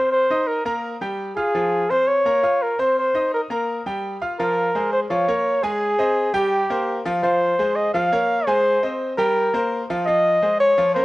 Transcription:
Already playing: grand piano C4 C5 C6, flugelhorn C5
0.12 flugelhorn C5
0.30 grand piano D#4 D#5 D#6
0.47 flugelhorn A#4
0.65 grand piano A#3 A#4 A#5, flugelhorn A#4
1.01 grand piano G3 G4 G5
1.36 grand piano F4 F5 F6, flugelhorn G#4
1.55 grand piano F3 F4 F5
1.90 grand piano C4 C5 C6, flugelhorn C5
2.08 flugelhorn C#5
2.26 grand piano A#3 A#4 A#5
2.43 grand piano F4 F5 F6
2.62 flugelhorn A#4
2.79 grand piano C4 C5 C6, flugelhorn C5
2.99 flugelhorn C5
3.15 grand piano D#4 D#5 D#6
3.34 flugelhorn A#4
3.50 grand piano A#3 A#4 A#5, flugelhorn A#4
3.86 grand piano G3 G4 G5
4.21 grand piano F4 F5 F6
4.39 grand piano F3 F4 F5, flugelhorn A#4
4.75 grand piano G#3 G#4 C5
4.93 flugelhorn C5
5.10 grand piano F3 F4 F5, flugelhorn C#5
5.28 grand piano A#3 A#4 C#5
5.63 grand piano G#3 G#4 G#5, flugelhorn G#4
5.98 grand piano C4 C5 D#5
6.34 grand piano G3 G4 G5, flugelhorn G4
6.70 grand piano A#3 A#4 C5
7.05 grand piano F3 F4 F5
7.23 grand piano F3 F4 F5, flugelhorn C5
7.59 grand piano G#3 G#4 C5
7.76 flugelhorn D#5
7.94 grand piano F3 F4 F5, flugelhorn F5
8.12 grand piano A#3 A#4 C#5
8.46 grand piano G#3 G#4 G#5, flugelhorn C5
8.83 grand piano C4 C5 D#5
9.18 grand piano G3 G4 G5, flugelhorn A#4
9.54 grand piano A#3 A#4 C5
9.90 grand piano F3 F4 F5
10.05 grand piano F3 F4 F5, flugelhorn D#5
10.42 grand piano G#3 G#4 C5
10.60 flugelhorn C#5
10.78 grand piano F3 F4 F5
10.95 grand piano A#3 C#4 A#4, flugelhorn C5

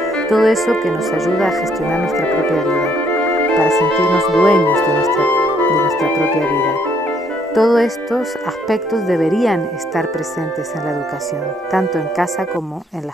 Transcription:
Already playing: bassoon E2, clarinet E4, french horn F4, flute E5
0.13 bassoon D2, oboe D4, clarinet D4, french horn A4, flute D5
0.34 bassoon E2, oboe E4, clarinet E4, flute E5
0.55 bassoon F2, oboe F4, clarinet F4, flute F5
0.96 bassoon D2, clarinet A3, oboe F4, french horn F4, flute D5
1.08 clarinet D4, oboe A4
1.16 clarinet A3, oboe F4
1.27 clarinet D4, oboe A4, flute E5
1.38 bassoon D2, clarinet A3, oboe F4, flute F5
1.47 clarinet D4, oboe A4
1.58 clarinet A3, oboe F4
1.69 clarinet D4, oboe A4, flute A5
1.80 bassoon D2, clarinet A3, oboe F4, french horn A4, flute G5
1.90 clarinet D4, oboe A4
2.01 clarinet A3, oboe F4
2.12 clarinet D4, oboe A4, flute F5
2.22 bassoon F2, clarinet F4, french horn G4, oboe A4, flute E5
2.32 clarinet D4, oboe F4
2.42 clarinet F4, oboe A4, flute D5
2.53 clarinet D4, oboe F4
2.62 bassoon F2, french horn F4, clarinet F4, oboe A4, flute C5
2.74 clarinet D4, oboe F4
2.85 clarinet F4, oboe A4, flute D5
2.96 clarinet D4, oboe F4
3.05 bassoon F2, clarinet F4, french horn A4, oboe A4, flute F5
3.16 clarinet D4, oboe F4
3.26 clarinet F4, oboe A4
3.38 clarinet D4, oboe F4
3.48 bassoon A2, clarinet E4, oboe C5, flute A5
3.69 clarinet E4, oboe C5
3.81 flute B5
3.90 bassoon A2, clarinet E4, oboe C5, flute C6
4.11 clarinet E4, oboe C5
4.23 flute D6
4.32 bassoon A2, clarinet E4, oboe C5, flute C6
4.53 clarinet E4, oboe C5
4.65 flute B5
4.73 bassoon D2, clarinet F4, french horn F4, oboe A4, flute A5
4.95 clarinet F4, oboe A4
5.06 flute B5
5.15 bassoon D2, clarinet F4, french horn G4, oboe A4, flute C6
5.36 clarinet F4, oboe A4
5.48 flute D6
5.57 bassoon D2, french horn F4, clarinet F4, oboe A4, flute B5
5.78 clarinet F4, oboe A4
5.90 flute A5
5.99 bassoon E2, french horn E4, clarinet E4, oboe C5, flute G5
6.20 clarinet E4, oboe C5
6.32 flute A5
6.41 bassoon E2, clarinet E4, french horn G4, oboe C5, flute B5
6.63 clarinet E4, oboe C5
6.75 flute C6
6.84 bassoon F2, clarinet D4, oboe A4, french horn A4, flute A5
7.06 clarinet D4, oboe A4, flute F5
7.28 bassoon G2, clarinet D4, french horn B4, oboe B4, flute E5
7.51 clarinet D4, oboe B4
7.73 bassoon G2, clarinet D4, oboe G4, flute D5
7.95 clarinet D4
8.10 oboe A4
8.18 bassoon G2, clarinet D4, oboe B4
8.40 clarinet D4
8.53 oboe C5
8.61 bassoon C3, clarinet A4
8.84 french horn E4, oboe G5, flute C6
9.05 bassoon C3, clarinet G4
9.28 french horn E4, oboe G5, flute C6
9.48 bassoon C3, clarinet C5
9.71 french horn E4, oboe G5, flute C6
9.91 bassoon C3, french horn F4, clarinet A4, oboe A5, flute D6
10.13 french horn F4, clarinet B4, oboe A5, flute D6
10.35 bassoon C3, clarinet C5
10.56 french horn F4, oboe A5, flute D6
10.67 clarinet D5
10.76 bassoon C3, clarinet F5
10.99 french horn F4, oboe A5, flute D6
11.19 bassoon B2, clarinet D5
11.41 french horn F4, clarinet C5, oboe G5, flute D6
11.62 bassoon B2, clarinet B4
11.84 french horn F4, oboe G5, flute D6
12.05 bassoon B2, clarinet D5
12.26 french horn F4, clarinet C5, oboe G5, flute D6
12.46 bassoon C3, french horn E4, clarinet B4, oboe G5, flute C6

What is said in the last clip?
todo eso que nos ayuda a gestionar nuestra propia vida, para sentirnos dueños de nuestra, de nuestra propia vida. Todos estos aspectos deberían estar presentes en la educación, tanto en casa como en la